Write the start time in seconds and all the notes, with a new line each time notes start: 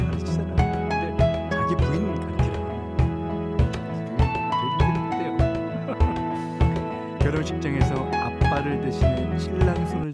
Already playing: E2 F#3 E4 G#4
0.13 cajon slap
0.28 E3 E4
0.58 G#3 G#4 F#5, cajon bass
0.73 cajon slap
0.89 B3 E4 G#5
1.18 E3 G#4 E5, cajon bass
1.34 cajon slap
1.49 G#3 E4 C#5
1.78 E2 F#3 B4, cajon bass
1.94 cajon slap
2.08 E3 E4
2.39 G#3 G#4, cajon bass
2.54 cajon slap
2.70 B3 E4
2.99 E3 G#4, cajon bass
3.30 G#3 E4
3.59 A2 A3 B3 B4, cajon bass
3.74 cajon slap
3.89 E3 E4
4.19 B3 A4 A5, cajon bass
4.35 cajon slap
4.50 E4 B5
4.79 E3 A4 G#5, cajon bass
4.95 cajon slap
5.11 B3 E4 F#5
5.39 A2 B3 E5, cajon bass
5.55 cajon slap
5.70 E3 E4
6.00 B3 A4, cajon bass, cajon slap
6.16 cajon slap
6.30 E4
6.60 E3 A4, cajon bass
6.76 cajon slap
6.90 B3 E4
7.20 E2 F#3 G#4, cajon bass
7.36 cajon slap
7.50 E3 F#4
7.80 G#3 G#4 F#5, cajon bass
7.96 cajon slap
8.11 B3 F#4 G#5
8.41 E3 G#4 G#5, cajon bass
8.56 cajon slap
8.71 G#3 F#4
9.01 E2 F#3 E5, cajon bass
9.17 cajon slap
9.30 E3 F#4
9.61 G#3 G#4, cajon bass
9.76 cajon slap
9.91 B3 F#4